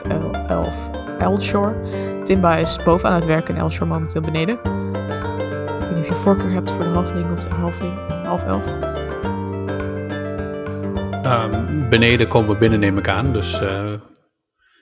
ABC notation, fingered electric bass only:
X:1
M:4/4
L:1/8
Q:"Swing 16ths" 1/4=105
K:Gdor
V:1 name="Fingered electric bass" clef=bass
G,,, D,,3 G,,4 | F,,, C,,3 F,,4 | G,,4 G, G,, G,,2 | F,,4 F, F,, D,,2 |
G,,4 G, G,, G,,2 | F,,4 F, F,, F,,2 |]